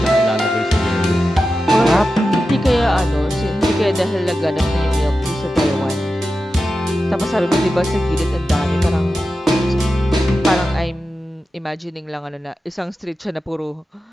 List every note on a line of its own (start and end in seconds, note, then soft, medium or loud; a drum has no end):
0.06 0.39 A3 medium
0.06 0.40 C4 medium
0.06 0.40 F4 medium
0.06 0.39 G4 medium
0.06 0.40 E5 medium
0.06 ride medium
0.39 0.71 C4 soft
0.39 0.71 F4 soft
0.39 0.71 G4 medium
0.39 1.40 F5 medium
0.39 ride medium
0.71 1.26 F2 loud
0.71 1.04 F3 medium
0.71 1.04 A3 medium
0.71 1.04 C4 medium
0.71 1.03 F4 medium
0.71 1.02 G4 loud
0.71 kick loud
0.71 ride medium
1.04 1.36 C4 medium
1.04 1.36 F4 medium
1.04 1.36 G4 medium
1.04 ride medium
1.36 1.63 F2 medium
1.36 1.69 A3 medium
1.36 1.69 C4 medium
1.36 1.68 F4 medium
1.36 1.67 G4 medium
1.36 1.70 G5 loud
1.36 kick medium
1.36 ride medium
1.68 1.95 C2 medium
1.68 2.02 F3 medium
1.68 1.98 A3 medium
1.68 1.99 C4 medium
1.68 1.99 F4 medium
1.68 2.00 G4 medium
1.68 2.37 A5 medium
1.68 snare medium
1.85 snare medium
1.99 2.33 A3 medium
1.99 2.32 C4 medium
1.99 2.32 F4 medium
1.99 2.30 G4 medium
2.16 mid tom medium
2.32 2.65 C4 soft
2.32 2.66 F4 soft
2.32 2.65 G4 medium
2.32 mid tom loud
2.49 floor tom loud
2.65 3.20 C2 medium
2.65 2.98 C3 medium
2.65 2.98 E3 medium
2.65 2.97 G3 medium
2.65 2.96 C4 medium
2.65 2.96 D4 medium
2.65 2.95 G4 medium
2.65 kick medium
2.65 closed hi-hat medium
2.96 3.28 G3 soft
2.96 3.29 C4 medium
2.96 3.29 D4 medium
2.96 3.30 G4 medium
2.96 closed hi-hat medium
3.29 3.44 C2 medium
3.29 3.61 G3 medium
3.29 3.61 C4 medium
3.29 3.61 D4 medium
3.29 3.60 G4 medium
3.29 closed hi-hat medium
3.61 4.44 G2 medium
3.61 3.95 C3 medium
3.61 3.95 E3 medium
3.61 3.92 G3 medium
3.61 3.93 C4 medium
3.61 3.94 D4 medium
3.61 3.95 G4 medium
3.61 snare loud
3.61 closed hi-hat medium
3.93 4.27 G3 medium
3.93 4.27 C4 medium
3.93 4.27 D4 medium
3.93 4.25 G4 medium
3.93 closed hi-hat medium
4.27 4.57 G3 soft
4.27 4.58 C4 soft
4.27 4.58 D4 soft
4.27 4.58 G4 medium
4.27 closed hi-hat medium
4.58 5.15 C2 medium
4.58 4.92 C3 medium
4.58 4.92 E3 medium
4.58 4.92 G3 medium
4.58 4.91 C4 medium
4.58 4.91 D4 medium
4.58 4.90 G4 loud
4.58 kick loud
4.58 closed hi-hat medium
4.91 5.21 G3 medium
4.91 5.22 C4 soft
4.91 5.23 D4 medium
4.91 5.24 G4 medium
4.91 closed hi-hat medium
5.22 5.38 C2 medium
5.22 5.55 G3 medium
5.22 5.55 C4 medium
5.22 5.54 D4 medium
5.22 5.54 G4 medium
5.22 closed hi-hat medium
5.56 6.38 G2 medium
5.56 5.90 C3 medium
5.56 5.90 E3 medium
5.56 5.88 G3 medium
5.56 5.88 C4 medium
5.56 5.89 D4 medium
5.56 5.89 G4 medium
5.56 snare loud
5.56 closed hi-hat medium
5.89 6.22 G3 medium
5.89 6.21 C4 medium
5.89 6.21 D4 medium
5.89 6.20 G4 medium
5.89 closed hi-hat medium
6.21 6.55 G3 soft
6.21 6.55 C4 soft
6.21 6.55 D4 soft
6.21 6.55 G4 medium
6.21 closed hi-hat medium
6.54 7.09 F2 medium
6.54 6.88 F3 medium
6.54 6.88 A3 medium
6.54 6.88 C4 medium
6.54 6.88 F4 medium
6.54 6.87 G4 loud
6.54 kick loud
6.54 closed hi-hat medium
6.87 7.20 C4 soft
6.87 7.21 F4 soft
6.87 7.20 G4 medium
6.87 closed hi-hat medium
7.19 7.34 F2 medium
7.19 7.52 A3 medium
7.19 7.52 C4 medium
7.19 7.51 F4 medium
7.19 7.51 G4 medium
7.19 closed hi-hat medium
7.52 8.34 C2 medium
7.52 7.85 F3 medium
7.52 7.84 A3 medium
7.52 7.85 C4 medium
7.52 7.85 F4 medium
7.52 7.85 G4 medium
7.52 snare loud
7.52 closed hi-hat medium
7.84 8.18 A3 medium
7.84 8.18 C4 medium
7.84 8.18 F4 medium
7.84 8.17 G4 medium
7.84 closed hi-hat medium
8.17 8.51 C4 soft
8.17 8.51 F4 medium
8.17 8.51 G4 medium
8.17 closed hi-hat medium
8.49 9.04 F2 medium
8.49 8.83 F3 medium
8.49 8.83 A3 medium
8.49 8.84 C4 medium
8.49 8.83 F4 medium
8.49 8.83 G4 loud
8.49 kick loud
8.49 closed hi-hat medium
8.82 9.14 C4 medium
8.82 9.15 F4 medium
8.82 9.16 G4 medium
8.82 kick medium
8.82 closed hi-hat medium
9.15 9.29 F2 medium
9.15 9.47 A3 medium
9.15 9.47 C4 medium
9.15 9.47 F4 medium
9.15 9.46 G4 medium
9.15 closed hi-hat medium
9.47 10.29 C2 medium
9.47 9.81 F3 medium
9.47 9.77 A3 medium
9.47 9.78 C4 medium
9.47 9.79 F4 medium
9.47 9.79 G4 medium
9.47 snare loud
9.47 closed hi-hat medium
9.78 10.12 A3 medium
9.78 10.12 C4 medium
9.78 10.12 F4 medium
9.78 10.10 G4 medium
9.78 closed hi-hat medium
10.12 10.45 C4 soft
10.12 10.45 F4 medium
10.12 10.45 G4 medium
10.12 snare medium
10.28 floor tom medium
10.45 10.75 C2 medium
10.45 10.71 C3 medium
10.45 10.71 E3 medium
10.45 10.71 G3 medium
10.45 10.72 C4 medium
10.45 10.72 D4 medium
10.45 10.72 G4 medium
10.45 snare loud
10.45 ride bell medium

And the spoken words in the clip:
tsaka ilalagay sa yelo. Or, Sarap. hindi kaya ano, si, hindi kaya dahil laganap na yung milk tea sa Taiwan. Tapos sabi mo, 'di ba, sa gilid ang dami, parang parang I'm imagining lang ano na isang street siya na puro